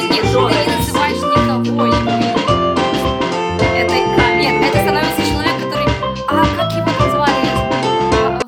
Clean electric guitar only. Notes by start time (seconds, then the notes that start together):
Already playing: A4
0.23 G4
0.38 A4
0.66 A#4
0.94 C5
1.23 D5
1.79 D5
2.07 F5
2.35 C5
2.48 D5
2.76 C5
3.05 C5
3.33 A4
3.62 F4
3.90 G4
4.18 F4
4.47 A4
4.75 G4
5.18 A#4
5.47 C5
5.75 D5
6.03 C5
6.31 D5
6.59 E5
6.88 C5
7.00 D5
7.28 C5
7.56 C5
7.84 A4
8.12 F4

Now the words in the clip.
типа, не, Жора, ты не называешь никого его именем просто. Это, Камень нет, это становится человек, который... А как его там звали, я забыла. Ва-